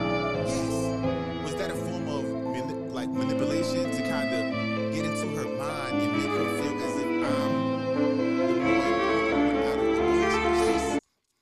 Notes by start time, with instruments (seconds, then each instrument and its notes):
Already playing: grand piano B1 D4 E4, cello E3, violin D5
0.00 grand piano G#4
0.12 grand piano D5
0.23 grand piano E5
0.34 grand piano A1, cello E3, violin C5
0.46 grand piano C4
0.57 grand piano E4
0.69 grand piano A4
0.81 grand piano C5
0.92 grand piano E5
1.04 grand piano E2, violin G#4
1.15 grand piano B3
1.27 grand piano E4
1.39 grand piano G#4
1.51 grand piano B4
1.63 grand piano E5
1.75 grand piano A2, violin C5
1.87 grand piano C4
1.98 grand piano E4
2.10 grand piano A4
2.22 grand piano C5
2.34 grand piano E5
2.46 grand piano A5
2.58 grand piano C5
2.69 grand piano A4
2.81 grand piano E4
2.93 grand piano C4
3.04 grand piano E3
3.15 grand piano A2, cello C4, violin C5
3.38 grand piano E3, cello D4
3.51 cello E4
3.61 cello C4, grand piano C4
3.84 cello B3, grand piano A4, violin E5
4.08 cello A3, grand piano C5
4.20 cello B3
4.30 cello C4, grand piano E4
4.53 grand piano A2, cello A3, violin D5
4.76 grand piano A3, violin C5
4.99 grand piano D4, violin D5
5.23 grand piano A4, violin A4
5.45 violin C5, grand piano D5
5.68 grand piano F4, violin D5
5.91 grand piano G#2, cello D4
6.13 grand piano G#3, cello E4
6.27 cello G#4
6.37 grand piano B3, cello E4
6.59 cello D4, grand piano B4, violin B4
6.82 cello C4, grand piano E4
6.94 cello D4
7.04 grand piano B3, cello E4
7.27 grand piano A2, cello C4, violin C5
7.50 grand piano E3
7.73 grand piano C4
7.95 cello D4, grand piano A4
8.18 cello E4, grand piano C5
8.41 grand piano E4, cello F4
8.62 grand piano C#2, cello E4, violin C#5
8.85 grand piano A3, cello F4
8.98 cello G4
9.09 cello E4, grand piano E4 A4
9.32 grand piano C#2, cello D4, violin A4
9.54 grand piano A3, cello C#4
9.77 cello E4, grand piano G4 A4
9.98 grand piano D2, cello F4, violin A4
10.22 grand piano A3, cello G4
10.33 cello A4
10.44 cello F4, grand piano F4 A4
10.67 grand piano C#2, cello E4
10.90 grand piano A3, cello D4